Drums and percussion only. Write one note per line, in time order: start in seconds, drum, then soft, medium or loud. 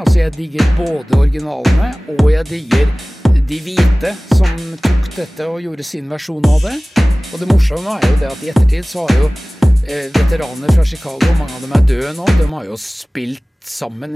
0.07 kick loud
0.07 closed hi-hat medium
0.33 closed hi-hat medium
0.60 kick loud
0.60 snare medium
0.60 clap loud
0.60 closed hi-hat medium
0.86 closed hi-hat medium
1.13 kick loud
1.13 closed hi-hat medium
1.39 closed hi-hat medium
1.66 kick loud
1.66 snare loud
1.66 clap loud
1.66 closed hi-hat medium
1.93 closed hi-hat medium
2.19 kick loud
2.19 closed hi-hat medium
2.46 open hi-hat medium
2.72 kick loud
2.72 snare medium
2.72 clap loud
2.72 closed hi-hat medium
2.99 open hi-hat medium
3.25 kick loud
3.25 closed hi-hat medium
3.52 open hi-hat medium
3.78 kick loud
3.78 snare medium
3.78 clap loud
3.78 closed hi-hat medium
4.05 open hi-hat medium
4.31 kick loud
4.31 closed hi-hat medium
4.45 clap medium
4.58 open hi-hat medium
4.85 kick loud
4.85 snare medium
4.85 clap loud
4.85 closed hi-hat medium
5.11 open hi-hat medium
6.44 kick loud
6.44 closed hi-hat medium
6.44 crash loud
6.44 shaker medium
6.57 shaker soft
6.57 shaker medium
6.70 open hi-hat medium
6.70 shaker medium
6.84 shaker medium
6.97 kick loud
6.97 snare loud
6.97 clap loud
6.97 closed hi-hat medium
6.97 shaker medium
7.10 shaker medium
7.10 shaker soft
7.24 open hi-hat medium
7.24 shaker medium
7.37 shaker soft
7.37 shaker medium
7.50 kick loud
7.50 closed hi-hat medium
7.50 shaker medium
7.63 shaker medium
7.63 shaker soft
7.77 open hi-hat medium
7.77 shaker medium
7.90 shaker medium
8.03 kick loud
8.03 snare loud
8.03 clap loud
8.03 closed hi-hat medium
8.03 shaker medium
8.16 shaker medium
8.30 open hi-hat medium
8.30 shaker medium
8.43 shaker medium
8.43 shaker soft
8.56 kick loud
8.56 closed hi-hat medium
8.56 shaker medium
8.69 shaker soft
8.69 shaker medium
8.83 open hi-hat medium
8.83 shaker medium
8.96 shaker medium
9.09 kick loud
9.09 snare medium
9.09 clap loud
9.09 closed hi-hat medium
9.09 shaker medium
9.23 shaker medium
9.36 open hi-hat medium
9.36 shaker medium
9.49 shaker medium
9.49 shaker soft
9.62 kick loud
9.62 closed hi-hat medium
9.62 shaker medium
9.76 shaker medium
9.76 shaker soft
9.89 open hi-hat medium
9.89 shaker medium
10.02 shaker medium
10.16 kick loud
10.16 snare loud
10.16 clap loud
10.16 closed hi-hat medium
10.16 shaker medium
10.29 shaker medium
10.42 open hi-hat medium
10.42 shaker medium
10.55 shaker soft
10.55 shaker medium
10.69 kick loud
10.69 closed hi-hat medium
10.69 shaker medium
10.82 shaker soft
10.82 shaker medium
10.95 open hi-hat medium
10.95 shaker medium
11.08 shaker medium
11.22 kick loud
11.22 snare medium
11.22 clap loud
11.22 closed hi-hat medium
11.22 shaker medium
11.35 shaker medium
11.48 open hi-hat medium
11.48 shaker medium
11.62 shaker medium
11.62 shaker soft
11.75 kick loud
11.75 closed hi-hat medium
11.75 shaker medium
11.88 shaker medium
11.88 shaker soft
12.01 open hi-hat medium
12.01 shaker medium
12.01 shaker soft
12.15 shaker medium
12.28 kick loud
12.28 snare loud
12.28 clap loud
12.28 closed hi-hat medium
12.28 shaker medium
12.41 shaker medium